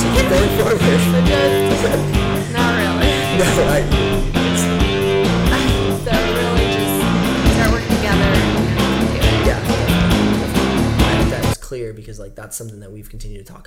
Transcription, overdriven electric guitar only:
0.00 0.14 A#2 medium
0.00 0.14 F3 medium
0.00 0.15 A#3 medium
0.14 0.36 C3 medium
0.14 0.36 G3 loud
0.14 0.37 C4 medium
0.37 0.58 G2 loud
0.37 0.59 D3 loud
0.37 0.59 G3 loud
0.59 muted overdriven electric guitar stroke soft
0.81 1.25 F3 medium
0.81 1.25 C4 medium
0.81 1.26 F4 loud
1.25 1.69 G3 medium
1.25 1.70 D4 medium
1.25 1.70 G4 loud
1.69 1.91 G2 medium
1.69 1.92 D3 medium
1.69 1.92 G3 medium
1.92 2.10 G2 medium
1.92 2.10 D3 medium
2.13 2.34 G2 loud
2.13 2.36 D3 loud
2.13 2.36 G3 loud
2.35 muted overdriven electric guitar stroke medium
2.57 3.02 F3 medium
2.57 3.01 C4 medium
2.57 3.02 F4 loud
3.02 3.46 G3 medium
3.02 3.46 D4 medium
3.02 3.47 G4 loud
3.46 3.68 G2 medium
3.46 3.69 D3 medium
3.46 3.69 G3 medium
3.69 3.87 G2 medium
3.69 3.87 D3 medium
3.91 4.13 G2 loud
3.91 4.13 D3 loud
3.91 4.14 G3 loud
4.14 muted overdriven electric guitar stroke medium
4.34 4.79 F3 loud
4.34 4.79 C4 medium
4.34 4.80 F4 loud
4.79 5.23 G3 loud
4.79 5.24 D4 loud
4.79 5.24 G4 medium
5.23 5.45 A#2 medium
5.23 5.46 F3 medium
5.23 5.46 A#3 loud
5.45 5.66 C3 medium
5.45 5.67 G3 medium
5.45 5.68 C4 loud
5.67 5.89 G2 medium
5.67 5.89 D3 loud
5.67 5.90 G3 loud
5.90 muted overdriven electric guitar stroke medium
6.12 6.56 F3 medium
6.12 6.55 C4 medium
6.12 6.56 F4 loud
6.56 7.00 G3 medium
6.56 7.00 D4 medium
6.56 7.01 G4 medium
7.00 7.22 A#2 medium
7.00 7.22 F3 medium
7.00 7.23 A#3 loud
7.23 7.44 C3 medium
7.23 7.44 G3 loud
7.23 7.45 C4 loud
7.44 7.66 D2 loud
7.44 7.67 A2 loud
7.44 7.67 D3 loud
7.67 muted overdriven electric guitar stroke medium
7.90 8.07 D2 medium
7.90 8.08 A2 medium
8.12 8.33 F2 medium
8.12 8.33 C3 loud
8.12 8.34 F3 loud
8.33 8.55 G#2 medium
8.33 8.55 D#3 loud
8.33 8.55 G#3 loud
8.55 8.73 D2 medium
8.55 8.73 A2 medium
8.77 8.99 C3 medium
8.77 8.99 G3 loud
8.77 9.00 C4 loud
8.99 9.17 D2 medium
8.99 9.17 A2 medium
9.21 9.42 D2 loud
9.21 9.43 A2 loud
9.21 9.43 D3 loud
9.43 muted overdriven electric guitar stroke medium
9.66 9.83 D2 medium
9.66 9.84 A2 medium
9.87 10.09 F2 loud
9.87 10.09 C3 medium
9.87 10.10 F3 loud
10.10 10.32 G#2 medium
10.10 10.32 D#3 loud
10.10 10.32 G#3 loud
10.33 10.50 D2 medium
10.33 10.50 A2 medium
10.54 10.76 C3 medium
10.54 10.76 G3 loud
10.54 10.77 C4 medium
10.77 10.95 D2 medium
10.77 10.94 A2 medium
10.98 11.19 D2 loud
10.98 11.20 A2 loud
10.98 11.21 D3 loud
11.20 muted overdriven electric guitar stroke medium
11.43 11.54 D2 medium
11.43 11.54 A2 medium

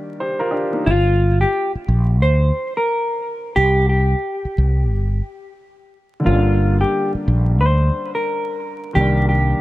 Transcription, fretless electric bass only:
0.87 1.44 G1 loud
1.75 muted fretless electric bass stroke soft
1.88 2.22 A#1 medium
2.22 2.50 D2 loud
3.57 4.13 C2 loud
4.45 muted fretless electric bass stroke soft
4.58 4.92 C2 loud
4.92 5.20 G1 medium
6.27 6.83 G1 loud
7.15 muted fretless electric bass stroke soft
7.28 7.61 A#1 medium
7.61 7.89 D2 medium
8.96 9.53 C2 loud

